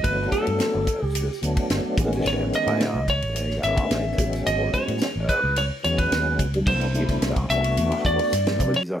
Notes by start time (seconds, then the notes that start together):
0.03 G1 F#3 A3 B3 D4 B4, kick, hi-hat pedal, ride
0.32 A4, kick, hi-hat pedal, ride
0.47 G2, ride
0.60 snare, hi-hat pedal, ride
0.75 G1
0.87 kick, hi-hat pedal, ride
1.02 C#2 G4
1.15 hi-hat pedal, ride
1.41 D2 F#3 A3 B3 D4, hi-hat pedal, ride
1.57 kick, ride
1.70 G1, snare, hi-hat pedal, ride
1.84 muted fretless electric bass stroke
1.97 A1 D#3 G#3 B3 C#4, kick, hi-hat pedal, ride
2.13 ride
2.25 A1 C#5, hi-hat pedal, ride
2.53 D#5, hi-hat pedal, ride
2.67 A2, ride
2.80 snare, hi-hat pedal, ride
2.94 C#2
3.08 C#5, kick, hi-hat pedal, ride
3.22 A1, ride
3.36 hi-hat pedal, ride
3.51 snare
3.63 G#1 D#3 G#3 B3 C#4 E5, hi-hat pedal, ride
3.77 kick, ride
3.91 A1, snare, hi-hat pedal, ride
4.17 A1 F#3 G#3 B3 C#4, kick, hi-hat pedal, ride
4.33 ride
4.46 G#1 D#5, hi-hat pedal, ride
4.74 C#5, kick, hi-hat pedal, ride
4.88 A2, ride
5.01 snare, hi-hat pedal, ride
5.16 A1
5.29 B4, kick, hi-hat pedal, ride
5.44 C#2
5.56 C#5, hi-hat pedal, ride
5.83 E2 F#3 G#3 B3 C#4 C#5, hi-hat pedal, ride
5.98 B4, kick, ride
6.12 D#2, snare, hi-hat pedal, ride
6.39 C#2, kick, hi-hat pedal, ride
6.54 ride
6.66 C2 A3 B3 D4 E4 C5, kick, crash
6.81 ride
6.94 B2 A3 D4 E4, hi-hat pedal
7.09 C2, kick, snare, ride
7.22 C2, snare, hi-hat pedal, ride
7.36 C2, kick, ride
7.49 C2 A3 B3 D4 F#4 E5, snare, hi-hat pedal
7.64 ride
7.77 E2, hi-hat pedal, ride
7.92 ride
8.05 E2 D5, kick, hi-hat pedal
8.19 ride
8.33 G2, snare, hi-hat pedal, ride
8.47 snare, ride
8.60 C3, kick, hi-hat pedal
8.74 C#5, muted fretless electric bass stroke, ride